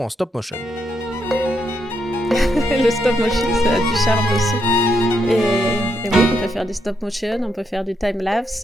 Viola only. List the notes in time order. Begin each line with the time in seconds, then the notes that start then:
0.54 A#4
1.23 F#4
1.93 F4
2.58 A#4
3.95 G#4
4.64 F4
5.38 D5
6.13 F#4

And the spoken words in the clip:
en stop motion. le stop motion, ça a du charme aussi. Et, oui, on peut faire du stop motion, on peut faire du time-lapse.